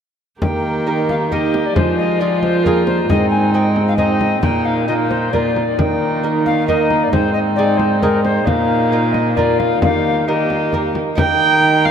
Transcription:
0.40 D#3 A#3 G4 G5, frame drum
0.87 D#4 G4 A#4
1.09 F5, frame drum
1.31 A#3 D#4 G4 A#4 D#5, frame drum
1.54 frame drum
1.66 D5
1.76 F3 G#3 F4 C5, frame drum
1.98 D#5
2.19 C4 F4 G#4 D5
2.42 C5, frame drum
2.64 A#3 C4 F4 G#4 A#4, frame drum
2.87 C5, frame drum
3.08 G#2 C4 D#4 D#5, frame drum
3.30 G#5
3.53 C4 D#4 G#4 G5 G#5
3.76 frame drum
3.87 F5
3.97 C4 D#4 G#4 D#5, frame drum
4.21 frame drum
4.41 A#2 A#3 D#4 G5, frame drum
4.65 F5
4.88 A#3 D#4 F4 D#5
5.10 C5, frame drum
5.32 A#3 F4 A#4 D5, frame drum
5.56 frame drum
5.78 D#3 A#3 D#4 G5, frame drum
6.23 A#3 D#4 A#4
6.46 F5, frame drum
6.67 A#3 D#4 A#4 D#5, frame drum
6.91 frame drum
7.03 D5
7.12 G#2 C4 D#4 C5, frame drum
7.33 D#5
7.56 C4 D#4 G#4 D5
7.78 C5, frame drum
8.01 C4 D#4 G#4 A#4, frame drum
8.24 C5, frame drum
8.46 A#2 A#3 D#4 F5, frame drum
8.92 A#3 D#4 F4
9.12 D#5, frame drum
9.35 A#3 F4 A#4 D5, frame drum
9.59 F5, frame drum
9.81 D#3 A#3 G4 F5, frame drum
10.27 A#3 G4 A#4 D#5
10.50 frame drum
10.73 A#3 G4 A#4, frame drum
10.95 frame drum
11.15 D#3 D#4 G4 A#4 G5, frame drum
11.85 F5, frame drum

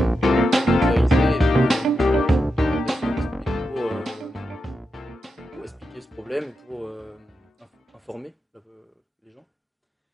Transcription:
Already playing: A#1
0.22 C2 A#3 C4 F4 A4, muted clean electric guitar stroke, closed hi-hat
0.38 A#3
0.52 muted clean electric guitar stroke, snare, closed hi-hat, tambourine
0.67 F1 A#3 C4 F4 A4, closed hi-hat
0.81 A#1 D4, closed hi-hat
0.96 B1, kick
1.11 C2 A#3 C4 D4 D#4 G4, kick, closed hi-hat
1.40 A#3 D4 D#4 G4, muted clean electric guitar stroke, kick, closed hi-hat
1.55 C3 A#3
1.70 snare, closed hi-hat, tambourine
1.85 D4
1.99 C2 A#3 D4 D#4 G4, muted clean electric guitar stroke, closed hi-hat
2.14 D4
2.29 D2 C4, kick, closed hi-hat
2.58 D#2 A#3 D4 D#4 G4, muted clean electric guitar stroke, kick, closed hi-hat
2.73 A#3
2.88 muted clean electric guitar stroke, snare, closed hi-hat, tambourine
3.02 C2 A#3 D4 D#4 G4
3.17 F1 D4, kick, closed hi-hat
3.32 F#1
3.46 G1 G3 A#3 C4 F4 A4, kick, closed hi-hat
3.76 A#3 C4 F4 A4, muted clean electric guitar stroke, closed hi-hat
3.91 G2 A#3
4.06 snare, closed hi-hat, tambourine
4.20 D4
4.35 G1 A#3 C4 F4 A4, muted clean electric guitar stroke, closed hi-hat
4.50 D4
4.64 A#1 C4, kick, closed hi-hat
4.94 C2 A#3 C4 F4 A4, muted clean electric guitar stroke, closed hi-hat
5.08 A#3
5.23 muted clean electric guitar stroke, snare, closed hi-hat, tambourine
5.37 F1 A#3 C4 F4 A4
5.52 A#1 D4, closed hi-hat
5.67 B1, kick
5.82 C2 A#3 C4 D4 D#4 G4, kick, closed hi-hat
6.11 A#3 D4 D#4 A4, muted clean electric guitar stroke, kick, closed hi-hat
6.26 C3 A#3
6.41 A#4 D#5, snare, closed hi-hat, tambourine
6.55 D4 G4 C5
6.70 D2 F4 A#4, muted clean electric guitar stroke, open hi-hat
6.85 D4 G4
6.99 D2 A3 C4 D#4 F#4, kick, closed hi-hat
7.29 F#2 A3 C4 D#4 F#4, muted clean electric guitar stroke, kick, closed hi-hat
7.44 A3
7.58 muted clean electric guitar stroke, snare, tambourine
7.72 C2 A3 C4 D#4 A4
7.88 C2 D4, snare
8.02 C#2, snare

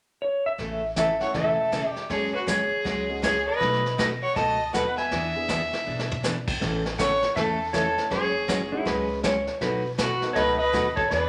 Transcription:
0.22 C#5
0.46 E5
0.58 A1 C#3 E3 A3 C#4 A4, brush sweep, kick, snare
0.96 C#3 E3 A3 C#4 A4 E5, kick, snare, hi-hat pedal
1.20 A3 C#4 E4 A4 C#5 F#5, snare
1.34 E1 C#3 E3 A3 C#4 A4 E5, brush sweep, kick, snare
1.72 C#3 E3 A3 C#4 A4, kick, snare, hi-hat pedal
1.88 G4
1.92 D5
1.96 snare
2.09 F#1 F#3 G#3 C#4 G#4 C#5, brush sweep, kick, snare
2.34 F#4 B4
2.47 F#3 G#3 C#4 G#4 C#5, kick, snare, hi-hat pedal
2.85 C#2 F#3 G#3 C#4 G#4 C#5, brush sweep, kick, snare
3.09 G#3 C#4 F#4 G#4
3.22 F#3 G#3 C#4 G#4 C#5, kick, snare, hi-hat pedal
3.48 B4 D#5
3.60 B1 B2 F#3 A3 D#4 F#4, brush sweep, kick, snare
3.74 snare
3.86 snare
3.98 B2 F#3 A3 D#4 F#4 B4 D#5, kick, snare, hi-hat pedal
4.23 C#5 F#5
4.35 C#2 B2 F#3 A3 D#4 F#4 D#5 A5, brush sweep, kick, snare
4.73 D#2 B2 F#3 A3 B3 D#4 F#4 A4 B4 F#5, kick, snare, hi-hat pedal
4.98 E5 G#5, snare
5.11 E2 E3 B3 D4 G#4, brush sweep, kick, snare
5.35 B3 D4 E4 G#4
5.48 E3 B3 D4 G#4, kick, snare, hi-hat pedal
5.73 snare
5.86 B1 E3 B3 D4 G#4
5.99 snare
6.11 floor tom
6.23 E3 B3 D4 G#4, snare, hi-hat pedal
6.48 kick, crash
6.60 A1 C#3 E3 A3 C#4 A4, brush sweep, kick, snare
6.86 snare
6.98 C#3 E3 A3 C#4 A4 C#5 F#5, kick, snare, hi-hat pedal
7.23 snare
7.36 E2 C#3 E3 A3 C#4 A4 E5, brush sweep, kick, snare
7.73 C#3 E3 A3 C#4 E4 A4 C#5, kick, snare, hi-hat pedal
7.98 snare
8.10 F#1 F#3 G#3 C#4 G#4 C#5, brush sweep, kick, snare
8.48 F#3 G#3 C#4 G#4 C#5, kick, snare, hi-hat pedal
8.72 G#3 C#4 E4 F#4 G#4
8.85 C#2 F#3 G#3 C#4 G#4 B4 C#5, brush sweep, kick, snare
9.23 F#3 G#3 C#4 G#4 C#5, kick, snare, hi-hat pedal
9.47 snare
9.61 B1 B2 F#3 A3 D#4 F#4 B4, brush sweep, kick, snare
9.98 B2 F#3 A3 D#4 F#4 B4, kick, snare, hi-hat pedal
10.22 B3 D#4 F#4 A4, snare
10.33 C#2 B2 F#3 A3 D#4 F#4 A4 B4 C#5 D#5, brush sweep, kick, snare
10.58 B4 D#5
10.73 D#2 B2 F#3 A3 D#4 F#4, kick, snare, hi-hat pedal
10.96 A4 C#5, kick
11.09 E2 E3 B3 D4 G#4 B4 D5, brush sweep, kick, snare

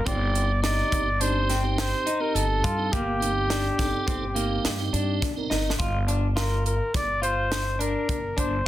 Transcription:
0.05 G1 C4 D#4 G4 D5, kick, closed hi-hat
0.35 closed hi-hat
0.62 C4 D#4 G4 D5, snare, closed hi-hat
0.92 G1, kick, closed hi-hat
1.20 C4 D4 D#4 G4 C5, closed hi-hat
1.49 C4, snare, closed hi-hat
1.63 C4 D#4 G4
1.78 C5, snare, closed hi-hat
2.06 D#4, closed hi-hat
2.20 C4 D#4 G4 A#4
2.35 G1 A4, closed hi-hat
2.64 G2 F4, kick, closed hi-hat
2.77 C4 D#4 G4
2.92 G1 A#3 G4, kick, closed hi-hat
3.20 C4 D#4 G4, closed hi-hat
3.50 D4, snare, closed hi-hat
3.78 G1 C4 D#4 A4, kick, snare, closed hi-hat
4.07 G1 C4, kick, closed hi-hat
4.35 A#3 C4 D#4 G4, closed hi-hat
4.65 G2, snare, closed hi-hat
4.78 C4 D#4 G4
4.93 G2 D4, closed hi-hat
5.22 G1, kick, snare, closed hi-hat
5.36 C4 D#4 A#4
5.50 G1 D#4, snare
5.70 snare
5.79 G1 F4, kick, closed hi-hat
6.07 D4, closed hi-hat
6.36 F4 A#4, snare, closed hi-hat
6.66 A#4, closed hi-hat
6.94 G1 D5, kick, snare, closed hi-hat
7.22 F4 C5, closed hi-hat
7.52 snare, closed hi-hat
7.79 D4 A#4, closed hi-hat
8.09 G1, kick, closed hi-hat
8.37 G1 D4 C5, kick, closed hi-hat

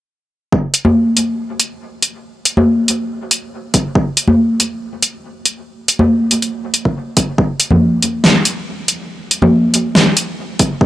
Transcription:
0.52 kick
0.74 closed hi-hat
0.85 high conga
1.17 closed hi-hat
1.60 closed hi-hat
2.02 closed hi-hat
2.45 closed hi-hat
2.57 high conga
2.88 closed hi-hat
3.31 closed hi-hat
3.74 kick, closed hi-hat
3.95 kick
4.17 closed hi-hat
4.28 high conga
4.60 closed hi-hat
5.02 closed hi-hat
5.45 closed hi-hat
5.88 closed hi-hat
5.99 high conga
6.31 closed hi-hat
6.42 closed hi-hat
6.74 closed hi-hat
6.85 kick
7.17 kick, closed hi-hat
7.38 kick
7.60 closed hi-hat
7.71 high conga, low conga
8.02 closed hi-hat
8.24 snare
8.45 closed hi-hat
8.88 closed hi-hat
9.31 closed hi-hat
9.42 high conga, low conga
9.74 closed hi-hat
9.95 snare
10.17 closed hi-hat
10.59 kick, closed hi-hat
10.81 kick

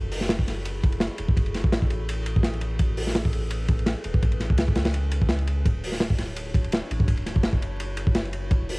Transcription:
Already playing: F#1 E4 F#4 G#4 A4
0.12 open hi-hat
0.21 snare
0.29 snare, ride
0.39 kick
0.47 snare, ride
0.65 ride
0.84 kick, ride
0.92 ride
1.00 snare, ride
1.18 E1, ride
1.29 kick
1.37 F#1, kick, ride
1.46 ride
1.54 snare, ride
1.64 A1, kick
1.72 snare, ride
1.82 kick
1.90 ride
2.09 ride
2.26 ride
2.36 kick
2.43 snare, ride
2.53 ride
2.61 ride
2.79 A1 C#4 B4, kick, ride
2.97 open hi-hat
3.07 snare
3.15 snare, ride
3.25 kick
3.33 ride
3.50 ride
3.68 kick, ride
3.79 ride
3.86 snare, ride
4.04 E1, ride
4.14 kick
4.22 A1, kick, ride
4.32 ride
4.40 snare, ride
4.50 C#2, kick
4.58 snare, ride
4.68 kick
4.75 snare, ride
4.85 snare, ride
4.94 ride
5.11 ride
5.22 kick
5.29 snare, ride
5.39 ride
5.47 ride
5.65 D1 D4 E4 F#4 C#5, kick, ride
5.84 open hi-hat
5.92 snare
6.00 snare, ride
6.10 kick
6.18 snare, ride
6.36 ride
6.54 kick, ride
6.64 ride
6.72 snare, ride
6.90 A1, ride
7.00 kick
7.08 D1, kick, ride
7.17 ride
7.26 snare, ride
7.36 F#1, kick
7.43 snare, ride
7.53 kick
7.62 ride
7.80 ride
7.97 ride
8.07 kick
8.15 snare, ride
8.25 ride
8.33 ride
8.51 E1 A4 D5, kick, ride
8.69 open hi-hat

